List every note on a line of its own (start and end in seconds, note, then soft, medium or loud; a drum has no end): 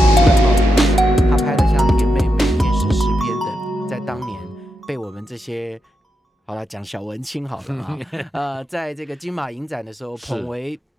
0.00 0.26 G#1 loud
0.00 3.18 D#3 medium
0.00 6.41 G#3 medium
0.00 3.18 B3 medium
0.00 6.41 F#4 medium
0.00 0.15 G#5 medium
0.00 downlifter medium
0.17 0.94 F5 medium
0.17 closed hi-hat medium
0.27 1.14 G#1 loud
0.27 kick medium
0.37 closed hi-hat medium
0.57 closed hi-hat medium
0.78 snare loud
0.78 clap medium
0.78 closed hi-hat medium
0.98 1.55 F#5 medium
0.98 closed hi-hat medium
1.18 1.38 G#1 loud
1.18 kick medium
1.18 closed hi-hat medium
1.38 closed hi-hat medium
1.59 1.88 G#1 loud
1.59 1.78 G#5 medium
1.59 kick loud
1.59 closed hi-hat medium
1.79 2.56 A#5 medium
1.79 closed hi-hat medium
1.89 2.18 G#1 loud
1.89 kick medium
1.99 closed hi-hat medium
2.19 2.51 G#1 loud
2.19 kick loud
2.19 closed hi-hat medium
2.40 snare loud
2.40 clap medium
2.40 closed hi-hat medium
2.50 2.60 D#2 loud
2.60 2.82 G#1 loud
2.60 2.98 B5 medium
2.60 kick medium
2.60 closed hi-hat medium
2.80 2.90 G#2 loud
2.80 closed hi-hat medium
2.90 3.20 G#1 loud
2.90 kick medium
3.01 3.19 B5 medium
3.01 closed hi-hat medium
3.21 6.42 C#3 medium
3.21 6.42 F#3 medium
3.21 3.40 C#6 medium
3.41 4.18 A#5 medium
4.22 4.79 B5 medium
4.83 5.02 C#6 medium
5.03 5.80 D#6 medium
5.84 6.03 C#6 medium
6.05 6.24 B5 medium
6.25 6.44 C#6 medium